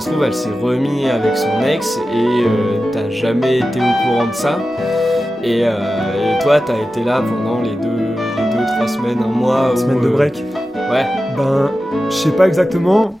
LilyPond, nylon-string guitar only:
\new Staff \with { instrumentName = "Nylon-string guitar" } { \time 3/4 \key e \minor \tempo 4 = 152 <b, fis b dis' fis'>4 <fis b dis' fis'>4 <fis b dis' fis'>8 <b dis' fis'>8 | <g b d' a'>4 <g b d' a'>8 <b d' a'>8 <g b d' a'>4 | <a, e b cis' a'>4 <e b cis' a'>4 <e b cis' a'>4 | <b, e g e' g'>4 <e g e' g'>4 <fis b dis' fis'>8 <b dis' fis'>8 |
<e, b, e g b g'>4 <e g b g'>8 <e g b g'>8 <e g b g'>8 <e g b g'>8 | <e, b, e g b fis'>4 <e g b fis'>8 <e g b fis'>8 <e g b fis'>4 | <a, e g cis' e'>4 <e g cis' e'>8 <g cis' e'>8 <e g cis' e'>4 | <d a d' fis'>4 <d a d' fis'>4 <d a d' fis'>8 <a d' fis'>8 |
<b, fis b dis' fis'>4 <fis b dis' fis'>4 <fis b dis' fis'>8 <b dis' fis'>8 | <g b d' a'>4 <g b d' a'>4 <g b d' a'>8 <b d' a'>8 | <a, e b cis' a'>4 <e b cis' a'>4 <e b cis' a'>4 | }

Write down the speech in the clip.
se trouve, elle s'est remis avec son ex et euh, t'as jamais été au courant de ça. Et, euh, et toi, t'as été là pendant les deux, les deux, trois semaines, un mois. Une semaine de euh, break. Ouais. Ben, je sais pas exactement,